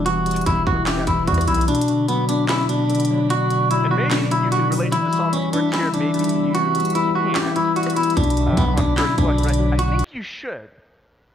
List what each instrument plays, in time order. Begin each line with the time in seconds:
Already playing: 808-style bass E1, tine electric piano E3 G3 B3 E4 E5
0.06 tine electric piano E3, clean electric guitar F#4, closed hi-hat
0.26 tine electric piano G3, closed hi-hat
0.31 closed hi-hat
0.36 closed hi-hat
0.41 closed hi-hat
0.46 808-style bass E1, tine electric piano B3, clean electric guitar E4, kick, closed hi-hat
0.67 808-style bass E1, tine electric piano E4, clean electric guitar F#4, kick
0.87 clean electric guitar G4, tine electric piano E5, snare, clap, closed hi-hat
0.97 cross-stick
1.07 808-style bass E1, tine electric piano E3, clean electric guitar E4, kick, closed hi-hat
1.27 808-style bass E2, tine electric piano G3, clean electric guitar F#4, kick, closed hi-hat
1.34 cross-stick, closed hi-hat
1.41 closed hi-hat
1.48 808-style bass B1, tine electric piano B3, clean electric guitar E4, closed hi-hat, open hi-hat
1.54 closed hi-hat
1.61 closed hi-hat
1.68 tine electric piano B2, clean electric guitar D4, ambient pad F#4 D5 B5, closed hi-hat
1.75 closed hi-hat
1.81 closed hi-hat
1.88 tine electric piano D3, closed hi-hat
2.08 tine electric piano F#3, clean electric guitar B3, closed hi-hat
2.29 tine electric piano B3, clean electric guitar D4, closed hi-hat
2.49 tine electric piano D4, clean electric guitar E4, snare, clap, closed hi-hat
2.69 tine electric piano B2, clean electric guitar D4, closed hi-hat
2.90 tine electric piano D3, closed hi-hat
2.95 closed hi-hat
3.00 closed hi-hat
3.05 closed hi-hat
3.10 tine electric piano F#3
3.30 tine electric piano B2, clean electric guitar F#4, closed hi-hat
3.50 tine electric piano D3, closed hi-hat
3.71 tine electric piano F#3, clean electric guitar E4, closed hi-hat
3.91 tine electric piano B3, clean electric guitar F#4
4.11 tine electric piano D4, snare, clap, closed hi-hat
4.31 tine electric piano B2, clean electric guitar E4, closed hi-hat
4.52 tine electric piano D3, clean electric guitar F#4, closed hi-hat
4.72 tine electric piano F#3, open hi-hat
4.92 tine electric piano E3, ambient pad G3 E5, clean electric guitar E4, closed hi-hat
5.13 tine electric piano G3, closed hi-hat
5.33 tine electric piano B3, clean electric guitar C#4, closed hi-hat
5.53 clean electric guitar D4, tine electric piano E4, closed hi-hat
5.73 clean electric guitar E4, tine electric piano E5, snare, clap, closed hi-hat
5.94 tine electric piano E3, clean electric guitar D4, closed hi-hat
6.14 tine electric piano G3, closed hi-hat
6.19 closed hi-hat
6.24 closed hi-hat
6.29 closed hi-hat
6.34 tine electric piano B3
6.55 tine electric piano E3, clean electric guitar F#4, closed hi-hat
6.75 tine electric piano G3, closed hi-hat
6.80 closed hi-hat
6.85 closed hi-hat
6.90 closed hi-hat
6.95 tine electric piano B3, clean electric guitar E4, closed hi-hat
7.15 tine electric piano E4, clean electric guitar F#4
7.35 clean electric guitar G4, tine electric piano E5, snare, clap, closed hi-hat
7.46 cross-stick
7.56 tine electric piano E3, clean electric guitar E4, closed hi-hat
7.76 tine electric piano G3, clean electric guitar F#4, closed hi-hat
7.83 cross-stick, closed hi-hat
7.90 closed hi-hat
7.96 tine electric piano B3, clean electric guitar E4, closed hi-hat, open hi-hat
8.03 closed hi-hat
8.10 closed hi-hat
8.17 808-style bass B1, tine electric piano B2, clean electric guitar D4, ambient pad F#4 D5, kick, closed hi-hat
8.24 closed hi-hat
8.30 closed hi-hat
8.37 tine electric piano D3, closed hi-hat
8.47 808-style bass F#3
8.57 808-style bass B1, tine electric piano F#3, clean electric guitar B3, kick, closed hi-hat
8.77 808-style bass B1, tine electric piano B3, clean electric guitar D4, kick, closed hi-hat
8.98 tine electric piano D4, clean electric guitar E4, snare, clap, closed hi-hat
9.18 808-style bass B1, tine electric piano B2, clean electric guitar D4, kick, closed hi-hat
9.38 tine electric piano D3, closed hi-hat
9.43 closed hi-hat
9.48 closed hi-hat
9.54 closed hi-hat
9.59 tine electric piano F#3
9.79 tine electric piano B2, clean electric guitar F#4, closed hi-hat
9.99 tine electric piano D3, closed hi-hat